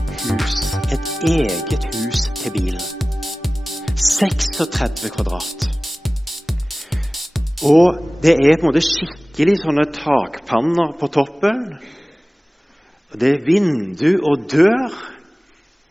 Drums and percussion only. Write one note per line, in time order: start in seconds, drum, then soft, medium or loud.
0.08 closed hi-hat medium
0.18 open hi-hat loud
0.29 closed hi-hat soft
0.40 kick loud
0.40 clap loud
0.40 closed hi-hat medium
0.51 closed hi-hat medium
0.62 open hi-hat loud
0.73 closed hi-hat soft
0.84 kick loud
0.84 closed hi-hat medium
0.95 closed hi-hat soft
1.05 open hi-hat loud
1.16 closed hi-hat medium
1.27 kick loud
1.27 closed hi-hat medium
1.38 closed hi-hat soft
1.49 open hi-hat loud
1.60 closed hi-hat medium
1.71 kick loud
1.71 closed hi-hat medium
1.81 closed hi-hat medium
1.92 open hi-hat loud
2.03 closed hi-hat soft
2.14 kick loud
2.14 closed hi-hat medium
2.25 closed hi-hat medium
2.36 open hi-hat loud
2.47 closed hi-hat soft
2.58 kick loud
2.58 closed hi-hat medium
2.68 closed hi-hat medium
2.79 open hi-hat loud
2.90 closed hi-hat medium
3.01 kick loud
3.01 closed hi-hat medium
3.12 closed hi-hat medium
3.23 open hi-hat loud
3.34 closed hi-hat medium
3.44 kick loud
3.44 closed hi-hat medium
3.55 closed hi-hat medium
3.66 open hi-hat loud
3.77 closed hi-hat soft
3.88 kick loud
3.88 closed hi-hat medium
3.99 closed hi-hat medium
4.10 open hi-hat medium
4.21 closed hi-hat medium
4.31 kick loud
4.31 closed hi-hat medium
4.42 closed hi-hat medium
4.53 open hi-hat loud
4.64 closed hi-hat medium
4.75 kick loud
4.75 closed hi-hat medium
4.86 closed hi-hat medium
4.97 open hi-hat loud
5.08 closed hi-hat medium
5.18 kick loud
5.18 closed hi-hat medium
5.29 closed hi-hat medium
5.40 open hi-hat medium
5.51 closed hi-hat medium
5.62 kick loud
5.62 closed hi-hat medium
5.73 closed hi-hat medium
5.84 open hi-hat loud
5.95 closed hi-hat medium
6.05 kick loud
6.05 closed hi-hat medium
6.16 closed hi-hat medium
6.27 open hi-hat loud
6.38 closed hi-hat medium
6.49 kick loud
6.49 closed hi-hat medium
6.60 closed hi-hat medium
6.71 open hi-hat loud
6.81 closed hi-hat medium
6.92 kick loud
6.92 closed hi-hat medium
7.03 closed hi-hat medium
7.14 open hi-hat loud
7.25 closed hi-hat medium
7.36 kick loud
7.36 closed hi-hat medium
7.47 closed hi-hat medium
7.58 open hi-hat medium
7.68 closed hi-hat medium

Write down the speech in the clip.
hus, et eget hus til bilen. 36 kvadrat. Og det er på en måte skikkelig sånne takpanner på toppen. Og Det er vindu og dør.